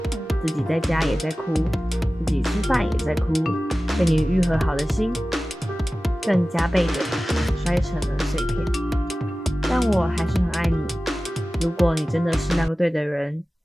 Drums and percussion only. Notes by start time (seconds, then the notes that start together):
0.05 kick
0.12 closed hi-hat, mid tom
0.30 kick
0.48 closed hi-hat
0.59 mid tom
0.84 kick, snare, closed hi-hat, mid tom
1.02 snare
1.20 closed hi-hat
1.31 closed hi-hat
1.56 closed hi-hat
1.67 mid tom
1.73 kick
1.92 closed hi-hat
2.02 kick, mid tom
2.28 closed hi-hat, mid tom
2.46 snare
2.64 closed hi-hat
2.74 closed hi-hat, mid tom
2.92 kick
2.99 closed hi-hat
3.17 kick
3.35 closed hi-hat
3.46 mid tom
3.71 kick, snare, closed hi-hat, mid tom
3.89 snare
4.07 closed hi-hat
4.18 closed hi-hat, mid tom
4.43 closed hi-hat
4.54 mid tom
4.61 kick
4.79 closed hi-hat
4.90 kick, mid tom
5.15 closed hi-hat, mid tom
5.33 snare
5.51 closed hi-hat
5.62 closed hi-hat, mid tom
5.79 kick
5.87 closed hi-hat
5.92 mid tom
6.05 kick
6.23 closed hi-hat
6.33 mid tom
6.59 kick, snare, closed hi-hat, mid tom
6.77 snare
6.89 snare
6.94 closed hi-hat
7.00 snare
7.05 closed hi-hat, mid tom
7.09 snare, mid tom
7.12 mid tom
7.18 mid tom
7.29 snare, closed hi-hat
7.36 snare
7.41 mid tom
7.48 kick
7.66 closed hi-hat
7.77 kick, mid tom
8.02 closed hi-hat, mid tom
8.20 snare
8.38 closed hi-hat
8.49 closed hi-hat, mid tom
8.67 kick
8.74 closed hi-hat
8.92 kick
9.10 closed hi-hat
9.21 mid tom
9.46 kick, closed hi-hat, mid tom
9.64 snare
9.82 closed hi-hat
9.93 closed hi-hat, mid tom
10.18 closed hi-hat
10.29 mid tom
10.36 kick
10.54 closed hi-hat
10.64 kick, mid tom
10.89 closed hi-hat, mid tom
11.07 snare
11.25 closed hi-hat
11.36 closed hi-hat, mid tom
11.54 kick
11.61 closed hi-hat
11.79 kick
11.97 closed hi-hat
12.08 mid tom
12.33 kick, snare, closed hi-hat, mid tom
12.51 snare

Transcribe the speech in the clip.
自己在家也在哭，自己吃饭也在哭，被你愈合好的心，更加倍的摔成了碎片。但我还是很爱你。如果你真的是那个对的人，